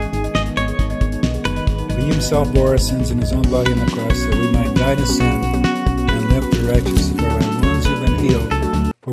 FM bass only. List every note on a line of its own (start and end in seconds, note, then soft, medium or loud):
0.13 0.28 G#1 loud
0.35 0.50 G#1 loud
0.57 0.72 G#1 loud
0.79 0.94 G#1 loud
1.01 1.17 G#1 loud
1.23 1.39 B1 loud
1.45 1.61 F#1 medium
1.67 1.83 G#1 loud
1.89 2.05 G#1 loud
2.11 2.27 G#1 medium
2.33 2.49 G#1 loud
2.55 2.71 G#1 loud
2.78 2.93 G#1 loud
3.00 3.15 B1 medium
3.22 3.37 A#1 medium
3.44 3.59 B1 loud
3.66 3.89 B1 medium
4.10 4.33 B1 loud
4.54 4.70 B1 loud
4.76 4.92 A#1 medium
4.98 5.14 A#1 loud
5.20 5.36 B1 loud
5.42 5.65 B1 loud
5.87 6.10 B1 loud
6.30 6.46 B1 medium
6.53 6.68 A#1 loud
6.75 6.90 B1 medium
6.97 7.12 D2 loud
7.19 7.42 D2 loud
7.63 7.86 D2 loud
8.07 8.23 D2 loud
8.29 8.45 C#2 loud
8.51 8.67 C#2 medium
8.73 8.89 D2 loud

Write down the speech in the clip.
For he himself bore our sins in his own body on the cross, that we might die to sin and live to righteousness. For by wounds you've been healed, for